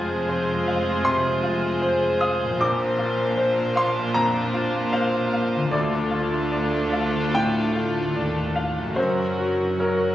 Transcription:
0.00 2.61 F1 medium
0.00 1.03 F2 medium
0.00 2.55 F2 soft
0.00 2.61 F2 medium
0.00 2.61 G#3 medium
0.00 2.46 C4 soft
0.00 0.53 F4 soft
0.00 2.51 F4 soft
0.00 2.61 F4 medium
0.00 2.57 G#4 medium
0.00 2.62 G#4 soft
0.00 5.69 C5 medium
0.00 1.02 G#5 medium
0.29 0.91 C5 soft
0.67 1.29 F5 soft
1.05 1.67 C3 soft
1.05 2.17 C6 medium
1.43 2.06 F4 soft
1.82 2.45 C5 soft
2.21 2.61 F5 soft
2.21 2.58 D#6 medium
2.43 5.67 A#2 medium
2.47 5.69 C4 soft
2.52 5.63 F4 soft
2.57 4.11 A#1 medium
2.57 5.74 A#4 soft
2.61 5.69 A#1 medium
2.61 5.69 A#2 medium
2.61 5.69 A#3 medium
2.61 5.72 D4 medium
2.61 5.69 F4 medium
2.61 3.73 D6 medium
2.98 3.61 F4 soft
3.37 4.00 C5 soft
3.76 4.38 F5 soft
3.76 4.13 C6 medium
4.14 4.78 F2 soft
4.14 4.89 A#5 medium
4.54 5.17 F4 soft
4.93 5.57 C5 soft
4.93 5.30 F5 medium
5.33 5.73 F5 soft
5.55 8.91 D3 soft
5.60 8.94 D4 soft
5.64 8.96 F4 soft
5.69 8.11 D2 medium
5.69 7.30 D2 soft
5.69 8.11 D2 medium
5.69 8.98 A4 soft
5.69 6.50 D5 medium
5.73 8.93 A3 medium
5.73 8.93 D4 medium
5.73 8.93 F4 medium
5.73 8.93 A4 medium
6.11 6.76 F4 soft
6.52 7.18 D5 soft
6.93 7.59 F5 soft
7.34 7.99 A2 soft
7.34 8.52 G5 medium
7.76 8.40 F4 soft
8.15 8.97 D#2 soft
8.15 8.80 D5 soft
8.56 8.94 F5 soft
8.79 10.14 F#2 soft
8.83 10.14 C#4 soft
8.88 10.14 F#4 soft
8.93 10.14 A#4 soft
8.93 9.78 A#4 soft
8.93 9.75 C5 medium
8.97 10.14 F#1 soft
8.97 10.14 F#2 soft
8.97 9.78 F#3 soft
8.97 9.80 C#4 soft
8.97 9.77 F#4 soft
9.38 10.04 F#4 soft
9.78 10.14 F#3 soft
9.78 10.14 C#4 soft
9.78 10.14 F#4 soft
9.78 10.14 A#4 soft
9.78 10.14 C#5 soft

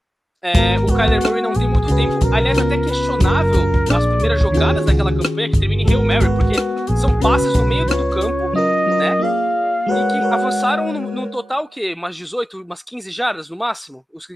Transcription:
0.54 1.18 G#1 medium
0.54 0.85 G#3 medium
0.54 0.87 F#4 medium
0.54 0.88 A#4 medium
0.54 0.91 A#4 medium
0.54 kick loud
0.54 closed hi-hat medium
0.58 0.88 B3 medium
0.77 cross-stick soft
0.86 1.87 G#3 medium
0.86 1.88 F#4 medium
0.86 1.58 F#4 medium
0.86 1.89 A#4 medium
0.86 kick medium
0.86 closed hi-hat medium
0.92 1.90 B4 medium
1.08 kick medium
1.21 closed hi-hat medium
1.25 cross-stick medium
1.54 1.86 A#1 medium
1.54 2.25 G#4 medium
1.54 closed hi-hat medium
1.75 kick medium
1.86 2.06 C#2 medium
1.86 2.18 C#3 medium
1.86 2.20 C#4 medium
1.86 2.21 F#4 medium
1.86 closed hi-hat medium
1.92 2.22 B4 medium
2.08 muted fingered electric bass stroke soft
2.08 cross-stick soft
2.20 2.56 B1 medium
2.20 2.52 C#3 medium
2.20 2.53 C#4 medium
2.20 2.55 F#4 medium
2.20 2.91 A#4 medium
2.20 kick medium
2.20 closed hi-hat medium
2.25 2.56 A#4 medium
2.53 3.18 C#2 medium
2.53 3.17 C#3 medium
2.53 3.18 C#4 medium
2.53 3.19 F4 medium
2.53 closed hi-hat medium
2.58 3.20 B3 medium
2.58 cross-stick medium
2.87 3.22 B4 medium
2.87 closed hi-hat medium
3.19 3.84 F#1 medium
3.19 3.51 F#3 medium
3.19 3.53 C#4 medium
3.19 3.53 F4 medium
3.19 kick loud
3.19 closed hi-hat medium
3.23 3.91 A#4 medium
3.23 3.54 A#4 medium
3.53 3.87 F#3 medium
3.53 3.88 C#4 medium
3.53 3.88 F4 medium
3.53 kick medium
3.53 closed hi-hat medium
3.57 3.89 A#4 medium
3.74 kick medium
3.86 4.23 A#1 medium
3.86 4.51 A#2 medium
3.86 4.51 A#3 soft
3.86 4.52 D4 medium
3.86 4.24 D5 medium
3.86 closed hi-hat medium
3.90 4.53 G#4 medium
3.90 cross-stick medium
4.20 4.52 D2 medium
4.20 4.89 C#5 medium
4.20 closed hi-hat medium
4.41 kick medium
4.52 4.85 D#3 medium
4.52 4.86 C#4 medium
4.52 4.86 F4 medium
4.52 4.87 F#4 medium
4.52 closed hi-hat medium
4.56 4.73 D#2 medium
4.56 4.88 G#4 medium
4.75 muted fingered electric bass stroke soft
4.75 cross-stick soft
4.86 5.18 C#2 medium
4.86 5.82 D#3 medium
4.86 5.83 C#4 medium
4.86 5.84 F4 medium
4.86 5.84 F#4 medium
4.86 kick medium
4.86 closed hi-hat medium
4.91 5.85 G#4 medium
5.21 cross-stick medium
5.21 closed hi-hat medium
5.53 5.85 G1 medium
5.53 kick medium
5.53 closed hi-hat medium
5.84 6.18 G#3 medium
5.84 6.19 F#4 medium
5.84 5.91 A4 medium
5.84 kick loud
5.84 closed hi-hat medium
5.89 6.51 G#1 medium
5.89 6.21 B3 medium
5.89 6.25 A#4 medium
5.89 6.20 A#4 medium
6.10 cross-stick soft
6.19 7.20 G#3 medium
6.19 7.21 F#4 medium
6.19 6.90 F#4 medium
6.19 7.22 A#4 medium
6.19 kick medium
6.19 closed hi-hat medium
6.24 7.23 B4 medium
6.41 kick medium
6.54 closed hi-hat medium
6.58 cross-stick medium
6.77 cross-stick soft
6.87 7.19 A#1 medium
6.87 7.24 G#4 medium
6.87 closed hi-hat medium
7.08 kick medium
7.20 7.39 C#2 medium
7.20 7.52 C#3 medium
7.20 7.53 C#4 medium
7.20 7.54 F#4 medium
7.20 7.91 B4 medium
7.20 closed hi-hat medium
7.25 7.55 B4 medium
7.42 muted fingered electric bass stroke soft
7.42 cross-stick soft
7.53 7.89 B1 medium
7.53 7.85 C#3 medium
7.53 7.87 C#4 medium
7.53 7.89 F#4 medium
7.53 kick medium
7.53 closed hi-hat medium
7.58 7.90 B4 medium
7.86 8.51 C#2 medium
7.86 8.51 C#3 medium
7.86 8.52 C#4 medium
7.86 8.53 F4 medium
7.86 8.55 C#5 medium
7.86 closed hi-hat medium
7.91 8.53 B4 medium
7.91 cross-stick loud
8.10 cross-stick soft
8.21 closed hi-hat medium
8.53 8.85 F#3 medium
8.53 8.86 C#4 medium
8.53 8.87 F4 medium
8.53 9.24 D#5 loud
8.58 8.88 A#4 medium
8.86 9.20 F#3 medium
8.86 9.21 C#4 medium
8.86 9.20 F4 medium
8.92 9.23 A#4 medium
9.19 9.84 A#3 medium
9.19 9.85 F4 medium
9.19 9.86 G#4 medium
9.19 9.91 F5 loud
9.24 9.87 D5 medium
9.86 10.18 G#3 medium
9.86 10.20 F#4 medium
9.86 10.20 A#4 medium
9.86 10.21 B4 medium
9.86 10.89 F#5 medium
9.92 10.22 C#5 medium
10.20 11.16 G#3 medium
10.20 11.17 F#4 medium
10.20 11.17 A#4 medium
10.20 11.18 B4 medium
10.24 11.18 C#5 medium

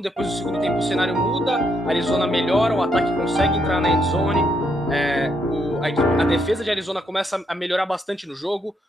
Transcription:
0.16 0.43 A#1 soft
0.16 0.42 A#2 soft
0.16 0.54 F5 medium
0.44 0.66 F3 soft
0.44 0.67 D4 soft
0.44 0.67 A#4 soft
0.54 0.67 D#5 medium
0.66 0.92 A#1 soft
0.66 0.92 A#2 soft
0.66 1.16 F5 medium
0.94 1.15 F3 soft
0.94 1.15 D4 soft
0.94 1.16 A#4 soft
1.15 1.39 A#1 soft
1.15 1.39 A#2 soft
1.15 1.50 A#5 medium
1.39 1.59 F3 soft
1.39 1.60 D4 soft
1.39 1.60 A#4 soft
1.48 1.61 G5 medium
1.57 1.83 A#1 soft
1.57 1.83 A#2 soft
1.57 2.06 F5 medium
1.85 2.06 F3 soft
1.85 2.06 C4 soft
1.85 2.06 A4 soft
2.06 2.32 A#1 soft
2.06 2.31 A#2 soft
2.06 2.75 D#5 medium
2.31 2.51 F3 soft
2.31 2.52 C4 soft
2.31 2.51 A4 soft
2.52 2.74 A#1 soft
2.52 2.75 A#2 soft
2.73 2.93 F3 soft
2.73 2.93 C4 soft
2.73 2.93 A4 soft
2.92 3.15 A#1 soft
2.92 3.15 A#2 medium
2.92 3.36 F5 medium
3.17 3.36 F3 soft
3.17 3.36 D4 soft
3.17 3.37 A#4 soft
3.35 3.61 D#1 medium
3.35 3.61 D#2 medium
3.35 3.85 G5 medium
3.62 3.84 D#3 soft
3.62 3.85 D#4 soft
3.62 3.85 A#4 soft
3.84 4.11 F1 medium
3.84 4.10 F2 medium
3.84 4.35 A5 medium
4.12 4.34 D#3 soft
4.12 4.34 C4 soft
4.12 4.35 F4 soft
4.34 4.61 A#1 soft
4.34 4.60 A#2 soft
4.34 5.42 A#5 medium
4.61 4.85 D3 soft
4.61 4.86 A#3 soft
4.61 4.85 F4 soft
4.87 5.15 A#1 soft
4.87 5.14 A#2 soft
5.15 5.40 D3 soft
5.15 5.40 A#3 soft
5.15 5.40 F4 soft
5.42 5.69 A#1 soft
5.42 5.69 A#2 soft
5.71 5.94 D3 soft
5.71 5.95 A#3 soft
5.71 5.95 F4 soft
5.97 6.24 A#1 medium
5.97 6.24 F2 medium
5.97 6.25 F3 medium
5.97 6.24 A#3 medium
5.97 6.25 D4 medium
5.97 6.25 F4 medium

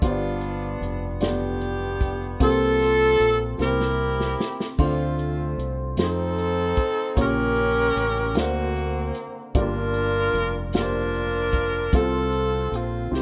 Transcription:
0.02 0.77 G1 loud
0.02 1.18 G2 medium
0.02 0.89 B3 medium
0.02 1.18 B3 medium
0.02 0.89 D4 medium
0.02 1.19 D4 medium
0.02 0.89 F4 medium
0.02 0.78 F4 medium
0.02 0.90 G4 medium
0.02 0.09 C5 medium
0.02 kick loud
0.02 closed hi-hat loud
0.10 0.93 D5 medium
0.41 closed hi-hat medium
0.80 2.36 F1 medium
0.80 closed hi-hat medium
1.20 1.27 A3 medium
1.20 2.38 B3 medium
1.20 2.08 D4 medium
1.20 2.37 D4 medium
1.20 2.08 F4 medium
1.20 2.08 G4 medium
1.20 2.37 G4 loud
1.20 2.08 D5 medium
1.20 snare loud
1.20 closed hi-hat medium
1.26 2.11 B3 medium
1.61 closed hi-hat medium
2.01 kick loud
2.01 closed hi-hat medium
2.40 3.16 C2 loud
2.40 3.56 C3 medium
2.40 3.27 A#3 medium
2.40 3.27 C4 medium
2.40 3.28 F4 medium
2.40 3.45 F4 medium
2.40 3.28 G4 medium
2.40 3.45 A4 loud
2.40 3.28 C5 medium
2.40 kick loud
2.40 closed hi-hat loud
2.79 snare soft
2.79 closed hi-hat medium
3.20 3.56 A#1 medium
3.20 closed hi-hat medium
3.59 4.35 C2 medium
3.59 4.75 C3 medium
3.59 4.46 A#3 medium
3.59 4.46 C4 medium
3.59 4.47 E4 medium
3.59 4.76 E4 medium
3.59 4.47 G4 medium
3.59 4.76 G4 medium
3.59 4.50 A#4 loud
3.59 4.47 C5 medium
3.59 snare medium
3.80 snare medium
4.20 snare medium
4.40 snare loud
4.60 snare medium
4.78 5.54 D2 loud
4.78 5.94 D3 medium
4.78 5.65 A3 medium
4.78 5.66 C4 medium
4.78 5.66 D4 medium
4.78 5.66 F4 medium
4.78 5.66 C5 medium
4.78 kick loud
4.78 splash medium
4.83 5.96 A3 medium
4.83 5.96 C4 medium
4.83 5.56 F4 medium
5.19 closed hi-hat medium
5.58 5.94 C2 medium
5.58 closed hi-hat medium
5.97 6.73 F2 medium
5.97 6.84 A3 medium
5.97 6.85 C4 medium
5.97 6.85 D#4 medium
5.97 6.85 F4 medium
5.97 6.85 C5 medium
5.97 snare loud
5.97 closed hi-hat medium
6.02 7.15 C4 medium
6.02 7.15 D#4 medium
6.02 7.15 A4 loud
6.38 closed hi-hat medium
6.77 kick loud
6.77 closed hi-hat medium
7.15 7.92 A#1 loud
7.15 8.32 C#3 medium
7.15 8.03 A#3 medium
7.15 8.04 C#4 medium
7.15 8.04 F4 medium
7.15 8.04 G4 medium
7.15 8.04 C#5 medium
7.15 kick loud
7.15 closed hi-hat loud
7.20 8.34 C#4 medium
7.20 8.34 G4 loud
7.20 8.38 A#4 loud
7.56 closed hi-hat medium
7.96 8.35 A1 medium
7.96 closed hi-hat medium
8.35 9.11 D2 loud
8.35 9.52 D3 medium
8.35 9.23 A#3 medium
8.35 9.23 D4 medium
8.35 9.24 F#4 medium
8.35 9.24 C5 medium
8.35 9.23 F5 medium
8.35 snare loud
8.35 closed hi-hat medium
8.39 9.53 A#3 medium
8.39 9.53 C4 medium
8.39 9.23 F#4 loud
8.76 closed hi-hat soft
9.14 closed hi-hat medium
9.54 10.30 G1 loud
9.54 10.70 G2 medium
9.54 9.61 A3 medium
9.54 10.42 D4 medium
9.54 10.42 F4 medium
9.54 10.42 G4 medium
9.54 10.61 A#4 loud
9.54 10.43 D5 medium
9.54 kick loud
9.54 closed hi-hat loud
9.59 10.45 A#3 medium
9.59 10.60 D4 medium
9.59 10.61 F4 medium
9.94 closed hi-hat medium
10.33 11.89 F1 medium
10.33 closed hi-hat medium
10.73 11.61 A#3 medium
10.73 11.61 D4 medium
10.73 11.61 F4 medium
10.73 11.62 G4 medium
10.73 10.81 A#4 medium
10.73 snare loud
10.73 closed hi-hat medium
10.78 11.91 D4 medium
10.78 11.91 F4 medium
10.78 11.91 A#4 loud
10.82 11.65 C5 medium
11.14 closed hi-hat medium
11.52 kick loud
11.52 closed hi-hat medium
11.93 12.68 C2 loud
11.93 13.09 C3 medium
11.93 12.80 C4 medium
11.93 13.10 C4 medium
11.93 12.81 F4 medium
11.93 12.81 A4 medium
11.93 12.74 A4 loud
11.93 kick loud
11.93 closed hi-hat loud
11.97 12.73 F4 medium
12.32 closed hi-hat medium
12.72 13.09 A#1 medium
12.72 13.13 F4 medium
12.72 closed hi-hat medium
13.11 13.22 C2 loud
13.11 13.22 C3 medium
13.11 13.22 C4 medium
13.11 13.22 E4 medium
13.11 13.22 G4 medium
13.11 snare medium

